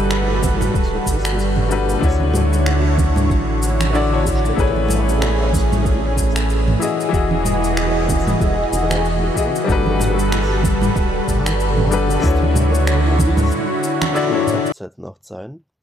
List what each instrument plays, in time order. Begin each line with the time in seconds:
Already playing: analog synth bass G1, grand piano G3 D4 F#4 A4 B4, analog synth pad G3 F#4 A4 B4
0.11 finger snap, shaker
0.43 kick, low conga, shaker
0.61 mid tom, high conga, shaker
0.74 analog synth bass D1, kick, shaker
1.06 analog synth bass G1, kick, shaker
1.25 finger snap, shaker
1.39 shaker
1.56 mid tom, low conga
1.69 grand piano G3 D4 F#4 A4 B4, shaker
1.89 shaker
1.99 analog synth bass D2, grand piano D3 D4 E4, analog synth pad D3 E4 C#5, kick
2.03 grand piano F#4 C#5, shaker
2.20 low conga
2.34 mid tom, high conga, shaker
2.53 shaker
2.66 finger snap, shaker
2.98 kick, low conga, shaker
3.16 mid tom, high conga, shaker
3.30 analog synth bass A1, kick, shaker
3.63 shaker
3.81 finger snap, low conga, shaker
3.92 grand piano D3 D4 E4 F#4 D5, shaker
4.10 grand piano D3 D4 E4 F#4 C#5
4.26 kick, shaker
4.45 shaker
4.54 analog synth bass A1, grand piano A3 E4 G#4, analog synth pad A3 C#4 G#4, kick
4.59 grand piano B4 C#5, shaker
4.76 low conga
4.89 mid tom, high conga, shaker
5.09 shaker
5.22 finger snap, shaker
5.53 kick, low conga, shaker
5.72 mid tom, high conga, shaker
5.85 kick, shaker
6.17 kick, shaker
6.36 finger snap, shaker
6.50 shaker
6.68 mid tom, low conga
6.79 grand piano E3 E4 F#4 G#4 D#5, analog synth pad E3 F#4 G#4 D#5, shaker
7.00 shaker
7.09 grand piano E3 E4 F#4
7.13 analog synth bass E1, grand piano G#4 D#5, kick, shaker
7.31 low conga
7.45 mid tom, high conga, shaker
7.64 shaker
7.77 finger snap, shaker
8.09 kick, low conga, shaker
8.27 mid tom, high conga, shaker
8.40 analog synth bass E1, kick, shaker
8.72 analog synth bass E1, shaker
8.90 finger snap, low conga, shaker
9.05 shaker
9.34 grand piano E3 E4 F#4 G#4 D#5, kick, shaker
9.56 shaker
9.64 analog synth bass G1, grand piano G3 D4 F#4, analog synth pad G3 A4 B4, kick
9.69 grand piano A4 B4, shaker
9.86 low conga
10.00 mid tom, high conga, shaker
10.19 shaker
10.32 finger snap, shaker
10.63 kick, low conga, shaker
10.82 mid tom, high conga, shaker
10.96 analog synth bass D1, kick, shaker
11.28 analog synth bass G1, kick, shaker
11.46 finger snap, shaker
11.60 shaker
11.77 mid tom, low conga
11.90 grand piano G3 D4 F#4 A4 B4, shaker
12.10 shaker
12.20 analog synth bass D2, grand piano D3 D4 E4, analog synth pad D3 E4 F#4 C#5, kick
12.24 grand piano F#4 C#5, shaker
12.42 low conga
12.55 mid tom, high conga, shaker
12.74 shaker
12.87 finger snap, shaker
13.18 kick, low conga, shaker
13.37 mid tom, high conga, shaker
13.52 shaker
13.83 shaker
14.02 finger snap, low conga, shaker
14.13 grand piano D3 D4 E4 F#4 D5, shaker
14.31 grand piano D3 D4 E4 F#4 C#5
14.47 mid tom, shaker
14.66 shaker